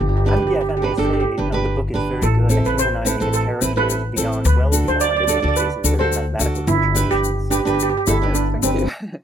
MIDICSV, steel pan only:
0, 0, Header, 1, 2, 480
1, 0, Start_track
1, 0, Time_signature, 4, 2, 24, 8
1, 0, Tempo, 557103
1, 7662, End_track
2, 0, Start_track
2, 0, Title_t, "Steel pan"
2, 0, Program_c, 0, 114
2, 1, Note_on_c, 0, 67, 74
2, 66, Note_off_c, 0, 67, 0
2, 77, Note_on_c, 0, 67, 67
2, 134, Note_off_c, 0, 67, 0
2, 144, Note_on_c, 0, 67, 71
2, 201, Note_off_c, 0, 67, 0
2, 215, Note_on_c, 0, 67, 71
2, 271, Note_off_c, 0, 67, 0
2, 282, Note_on_c, 0, 67, 70
2, 326, Note_off_c, 0, 67, 0
2, 336, Note_on_c, 0, 67, 62
2, 394, Note_off_c, 0, 67, 0
2, 404, Note_on_c, 0, 67, 77
2, 453, Note_off_c, 0, 67, 0
2, 463, Note_on_c, 0, 67, 66
2, 514, Note_off_c, 0, 67, 0
2, 524, Note_on_c, 0, 67, 74
2, 584, Note_off_c, 0, 67, 0
2, 595, Note_on_c, 0, 67, 63
2, 653, Note_off_c, 0, 67, 0
2, 662, Note_on_c, 0, 67, 84
2, 714, Note_off_c, 0, 67, 0
2, 724, Note_on_c, 0, 67, 52
2, 782, Note_off_c, 0, 67, 0
2, 793, Note_on_c, 0, 67, 66
2, 843, Note_off_c, 0, 67, 0
2, 854, Note_on_c, 0, 67, 70
2, 893, Note_off_c, 0, 67, 0
2, 903, Note_on_c, 0, 67, 86
2, 966, Note_off_c, 0, 67, 0
2, 977, Note_on_c, 0, 67, 72
2, 1025, Note_off_c, 0, 67, 0
2, 1035, Note_on_c, 0, 67, 90
2, 1100, Note_off_c, 0, 67, 0
2, 1923, Note_on_c, 0, 69, 104
2, 2262, Note_off_c, 0, 69, 0
2, 2293, Note_on_c, 0, 71, 97
2, 2393, Note_off_c, 0, 71, 0
2, 2405, Note_on_c, 0, 72, 108
2, 2511, Note_off_c, 0, 72, 0
2, 2641, Note_on_c, 0, 71, 81
2, 2874, Note_on_c, 0, 69, 100
2, 2886, Note_off_c, 0, 71, 0
2, 3250, Note_on_c, 0, 71, 102
2, 3255, Note_off_c, 0, 69, 0
2, 3575, Note_off_c, 0, 71, 0
2, 3845, Note_on_c, 0, 71, 97
2, 4207, Note_on_c, 0, 72, 106
2, 4220, Note_off_c, 0, 71, 0
2, 4315, Note_on_c, 0, 74, 111
2, 4321, Note_off_c, 0, 72, 0
2, 4380, Note_off_c, 0, 74, 0
2, 4391, Note_on_c, 0, 74, 83
2, 4440, Note_off_c, 0, 74, 0
2, 4450, Note_on_c, 0, 74, 101
2, 4501, Note_off_c, 0, 74, 0
2, 4512, Note_on_c, 0, 74, 82
2, 4576, Note_off_c, 0, 74, 0
2, 4588, Note_on_c, 0, 74, 84
2, 4642, Note_off_c, 0, 74, 0
2, 4652, Note_on_c, 0, 74, 80
2, 4713, Note_off_c, 0, 74, 0
2, 4723, Note_on_c, 0, 74, 85
2, 4777, Note_off_c, 0, 74, 0
2, 4794, Note_on_c, 0, 71, 103
2, 5162, Note_on_c, 0, 72, 99
2, 5175, Note_off_c, 0, 71, 0
2, 5490, Note_off_c, 0, 72, 0
2, 5757, Note_on_c, 0, 64, 113
2, 6124, Note_on_c, 0, 67, 118
2, 6136, Note_off_c, 0, 64, 0
2, 6461, Note_off_c, 0, 67, 0
2, 6471, Note_on_c, 0, 67, 104
2, 6532, Note_off_c, 0, 67, 0
2, 6543, Note_on_c, 0, 67, 75
2, 6602, Note_off_c, 0, 67, 0
2, 6613, Note_on_c, 0, 67, 95
2, 6662, Note_off_c, 0, 67, 0
2, 6672, Note_on_c, 0, 67, 82
2, 6730, Note_off_c, 0, 67, 0
2, 6742, Note_on_c, 0, 67, 96
2, 6793, Note_off_c, 0, 67, 0
2, 6804, Note_on_c, 0, 67, 89
2, 6860, Note_off_c, 0, 67, 0
2, 6870, Note_on_c, 0, 67, 87
2, 6925, Note_off_c, 0, 67, 0
2, 6957, Note_on_c, 0, 64, 97
2, 7180, Note_off_c, 0, 64, 0
2, 7192, Note_on_c, 0, 62, 89
2, 7301, Note_off_c, 0, 62, 0
2, 7433, Note_on_c, 0, 60, 97
2, 7495, Note_off_c, 0, 60, 0
2, 7505, Note_on_c, 0, 60, 63
2, 7558, Note_off_c, 0, 60, 0
2, 7568, Note_on_c, 0, 60, 67
2, 7616, Note_off_c, 0, 60, 0
2, 7626, Note_on_c, 0, 60, 60
2, 7662, Note_off_c, 0, 60, 0
2, 7662, End_track
0, 0, End_of_file